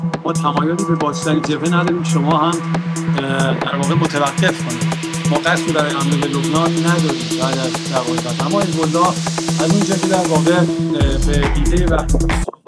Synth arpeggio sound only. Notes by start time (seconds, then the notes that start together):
0.03 F3
0.14 E3
0.25 E4
0.35 E3
0.57 F3
0.68 E3
0.79 E4
0.90 E3
1.12 F3
1.22 E3
1.33 E4
1.44 E3
1.66 F3
1.77 E3
1.87 E4
1.99 E3
2.20 F3
2.31 E3
2.42 E4
2.53 E3
2.74 F3
2.86 E3
2.96 E4
3.07 E3
3.29 F3
3.40 E3
3.51 E3
3.61 E3
3.73 F3
3.83 F3
3.94 D3
4.05 E3
4.16 E4
4.27 E3
4.38 E3
4.48 E4
4.60 E3
4.70 E4
4.81 E3
4.92 E3
5.03 E4
5.14 E3
5.25 E3
5.35 E4
5.47 E3
5.57 E4
5.68 E3
5.79 E3
5.90 E4
6.01 E3
6.12 E3
6.22 E4
6.33 E3
6.44 E4
6.55 E3
6.66 E3
6.77 E4
6.87 E3
6.99 E3
7.09 E4
7.20 E3
7.31 E4
7.42 E3
7.53 E3
7.64 E4
7.74 E3
7.86 E3
7.96 E3
8.07 E4
8.18 E3
8.29 E3
8.40 E3
8.51 E4
8.61 E3
8.73 E3
8.83 E3
8.94 E4
9.05 E3
9.16 E3
9.27 E3
9.38 E4
9.48 E3
9.60 E4
9.70 E3
9.81 E4
9.92 E3
10.03 E4
10.14 E3
10.25 E4
10.35 E3
10.46 E4
10.57 E3
10.68 E4
10.79 E3
10.90 E4
11.01 E3
11.12 E4
11.22 F3
11.33 E3
11.44 E4
11.55 E3
11.66 E4
11.77 F3
11.87 E3
11.99 E4
12.09 E3
12.20 E4
12.31 F3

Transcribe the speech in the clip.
ما تمایلی به بازداشتن جبهه نداریم شما هم در واقع متوقف کنید. ما قصدی برای حمله به لبنان نداریم بعد از قصد اما حزب الله از اونجا که در واقع به ایده وحدت